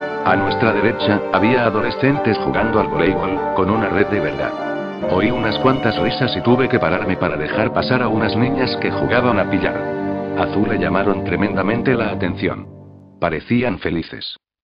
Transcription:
Already playing: F#2 A3 D4 F#4 G4 A4 D5 F#5 G5 A5 D6
0.12 A3
0.25 G1 G2 G3 D4 G4 C5 G5
0.29 G2 G4 D5
0.47 G3 A4 A5
0.62 G3 D4 A#4 D5 G5 A#5
0.85 D5
0.99 D3 G3 D4 D5
1.03 G4
1.20 D5
1.36 G3 D4 A4 D5 A5
1.41 D6
1.59 D5
1.73 G3 D4 G4 D5
1.96 D5
2.13 D3 G3 D4 G4 D5 G5
2.36 G3
2.53 D2 D3 G3 D4 A#4 D5 A#5
2.74 G3 A4 A5
2.94 G3 D4 G4 D5 G5
3.14 A#4 D5 A#5
3.18 A#4
3.33 D3 G3 A#3 D4 G4 A4 D5 A5
3.38 A4
3.51 D5
3.73 G3 D4 G4 D5 G5 D6
3.95 F4 D5 F5
4.13 G3 D4 G4 D5
4.34 D#4 D5 D#5
4.57 D3 G3 A#3 D4 F4 D5 F5
4.79 G3
5.00 D2 D3 A3 D#4 C5 D#5 F#5
5.24 A3
5.39 D3
5.47 D3 A3 D4 D#4 A4 C5 D5
5.51 D4
5.57 D3
5.66 D3
5.71 C5
5.86 D3
5.93 D3 D#3 A3 C4 D4 A4 C5
5.98 D#4
6.14 D3
6.20 D3 D#5
6.34 D3
6.43 D3 A3 D#4 F#4 C5 D5 F#5 C6
6.48 F#4 D#5
6.55 D3
6.64 D3
6.73 D3 D#5
6.85 D3
6.96 D3 A3 D#4 A4 C5
7.07 D3
7.16 D3
7.23 C5
7.28 D3
7.38 D3
7.49 D3 D#3 A3 C4 D4 D#4 C5
7.60 D3
7.70 D3
7.78 D3 A3
7.91 D3
8.01 G1 G2 D3 G3 A#3 D4 G4 D5
8.05 G3 A#4 G5
8.10 G2
8.17 G2 A#3
8.22 G2 D4
8.30 G2 D5
8.41 G2
8.48 G2
8.55 G2
8.62 G2
8.70 G2
8.77 G2
8.84 G2
8.92 G2
8.98 G2
9.05 G2
9.12 G2
9.19 G2
9.26 G2
9.33 G2
9.41 G2
9.48 G2
9.54 G2
9.62 G2
9.69 G2
9.76 G2
9.83 G2
9.91 G2
9.97 G2
10.04 G2
10.12 G2
10.18 G2
10.25 G2
10.33 G2
10.40 G2
10.48 G2
10.56 G2
10.63 G2
10.70 G2
10.77 G2
10.84 G2
10.91 G2
10.98 G2
11.06 G2
11.13 G2
11.19 G2
11.26 G2
11.33 G2
11.40 G2
11.48 G2
11.55 G2
11.62 G2
11.69 G2
11.76 G2
11.83 G2
11.90 G2
11.98 G2
12.05 G2
12.13 G2

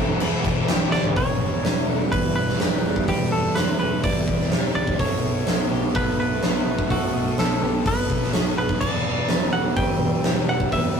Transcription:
Already playing: E1 E2 E3 G3 B3 D4 E4 G4 A4 B4 E5
0.00 B2
0.20 E1 B4, crash
0.44 E1 E3 G3 B3 D4 E4, kick, crash
0.67 B1 E2 B2 E3 G3 B3 D4 E4 G4, snare, crash
0.92 D2 B2 E3 G3 D4 E4 D5, snare
1.04 floor tom
1.15 E1 E2 B2 E3 G3 D4 G4 B4 C#5 E5, kick, open hi-hat
1.19 E4
1.39 E1 B2 E3
1.63 E1 E2 B2 E3 B4, snare, open hi-hat
1.87 E1 B2 E3 A4
2.11 E1 E2 B2 E3 B4, kick, open hi-hat
2.35 E1 B2 E3 B4
2.48 snare
2.59 E1 E2 B2 E3 G4, snare, open hi-hat
2.83 E1 B2 E3
2.96 kick
3.08 E1 E2 B2 E3 G4 B4, kick, open hi-hat
3.31 E1 B2 E3 A4
3.55 E1 E2 B2 E3 B4, snare, open hi-hat
3.78 E1 B2 E3 A4 B4
4.03 E1 E2 B2 E3 B4 D5, kick, open hi-hat
4.26 E1 B2 E3, kick
4.40 snare
4.50 E1 E2 B2 E3 G4, snare, open hi-hat
4.74 C#2 B2 E3 D5
4.87 kick
4.98 B1 B2 D#3 F#3 A3 B3 F#4 A4 B4 C#5 A5 D#6, kick, open hi-hat
5.22 B1 F#3 B3
5.45 B1 B2 F#3 A4, snare, open hi-hat
5.50 B3
5.71 B1 F#3 B3 G4
5.94 B1 B2 F#3 B3 A4 B4, kick, open hi-hat
6.18 B1 F#3 B3 B4
6.43 B1 B2 F#3 B3 F#4, snare, open hi-hat
6.65 B1 F#3 B3
6.79 kick
6.89 B1 B2 F#3 B3 F#4 A4, kick, open hi-hat
7.14 B1 F#3 B3
7.36 B1 B2 F#3 B3 A4, snare, open hi-hat
7.60 B1 F#3 B3 G4
7.84 B1 B2 F#3 B3 A4 B4, kick, open hi-hat
8.09 B1 F#3 B3, kick
8.22 snare
8.33 B1 B2 F#3 B3 F#4, snare, open hi-hat
8.58 B1 F#3 B3 B4
8.69 kick
8.80 E1 E2 B2 E3 G3 D4 E4 B4 D5 G5 E6, kick, crash
9.04 E1 B2 E3
9.28 E1 E2 B2 E3 B4, snare, open hi-hat
9.51 E1 B2 E3 A4 F#5
9.75 E1 E2 B2 E3 B4 G5, kick, open hi-hat
10.00 E1 B2 E3
10.23 E1 E2 B2 E3 G4, snare, open hi-hat
10.47 E1 E3 F#5
10.52 B2
10.60 kick
10.71 E1 E2 B2 E3 B4 E5, kick, open hi-hat
10.94 E1 E3

